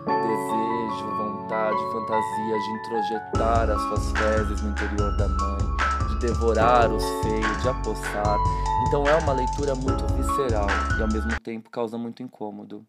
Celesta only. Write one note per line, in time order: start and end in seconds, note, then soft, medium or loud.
0.09 0.27 A5 loud
0.09 0.27 A6 medium
0.28 0.47 B5 medium
0.28 0.47 B6 medium
0.49 0.68 C#5 medium
0.49 0.68 C#6 medium
0.70 0.88 B5 medium
0.70 0.88 B6 medium
0.89 1.47 C#5 medium
0.89 1.47 C#6 medium
1.51 1.70 B5 medium
1.51 1.70 B6 medium
1.72 2.10 C#5 medium
1.72 2.10 C#6 loud
2.13 2.31 B5 medium
2.13 2.31 B6 medium
2.32 2.51 A5 medium
2.32 2.51 A6 medium
2.54 2.72 B5 medium
2.54 2.73 B6 medium
2.74 2.92 A5 medium
2.74 2.93 A6 medium
2.94 3.12 G#5 medium
2.94 3.13 G#6 medium
3.14 3.33 F#5 medium
3.14 3.33 F#6 medium